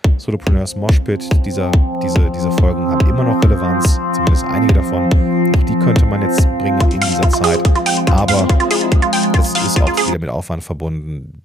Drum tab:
HH |----------------|----------------|----------------|----------------|
BD |o---o---o---o---|o---o---o---o---|o---o---o---o---|o---o---o---o---|

HH |xxoxxxoxxxoxxxox|xxoxxxoxxxoxxxox|
BD |o---o---o---o---|o---o---o---o---|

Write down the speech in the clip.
Solopreneurs Moshpit. Dieser, diese, diese Folgen haben immer noch Relevanz, zumindest einige davon. Auch die könnte man jetzt bringen in dieser Zeit. Aber das ist auch wieder mit Aufwand verbunden.